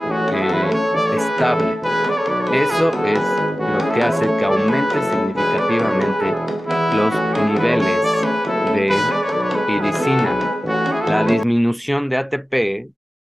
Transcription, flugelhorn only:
X:1
M:2/4
L:1/16
Q:1/4=136
K:A
V:1 name="Flugelhorn"
C2 E F E A A2 | A A G2 E3 z | G2 B A B A G2 | E E F2 G3 z |
C2 E F E A A2 | A A G2 E3 z | G2 B A B A G2 | E E z2 B,4 |
C2 E F E A A2 | A A G2 E3 z | G2 B A B A G2 | E E F2 G3 z |
C2 E F E A A2 |]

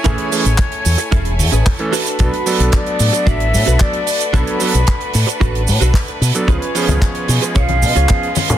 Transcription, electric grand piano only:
X:1
M:4/4
L:1/16
Q:1/4=112
K:Bdor
V:1 name="Electric grand piano"
[E,A,CG]2 [E,A,CG] z8 z2 [E,A,CA] z2 | [F,B,DA] z [F,B,DA]8- [F,B,DA]2 [F,B,DA] z3 | [F,B,DA]2 [F,B,DA] z12 [F,B,DA] | [^E,CG] z [E,B,CG]8- [E,B,CG]2 [E,B,CG] z3 |]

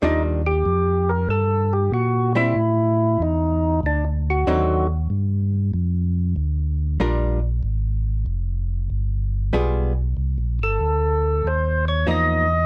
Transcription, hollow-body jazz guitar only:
X:1
M:4/4
L:1/8
Q:"Swing" 1/4=95
K:Eb
V:1 name="Hollow-body jazz guitar"
[E,G,DF] z6 [G,C_F] | z6 [D,^F,CE] z | z6 [G,DFB] z | z6 [G,=B,FA] z |
z6 [F,B,E] z |]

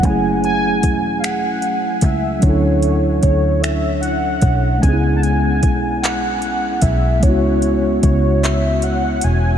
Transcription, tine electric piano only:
X:1
M:6/8
L:1/8
Q:3/8=50
K:C#phr
V:1 name="Tine electric piano"
[F,A,CEG]6 | [F,CDEA]6 | [G,B,CDEG]6 | [G,B,CEF]6 |]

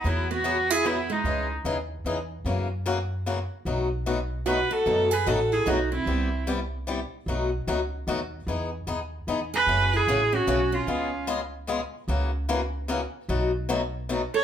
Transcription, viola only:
X:1
M:3/4
L:1/8
Q:"Swing" 1/4=150
K:E
V:1 name="Viola"
E F2 G E D- | D z4 z | z6 | z4 B A- |
A B A G F E- | E2 z4 | z6 | z4 z B- |
B G2 F2 =F- | =F2 z4 | z6 | z4 z c |]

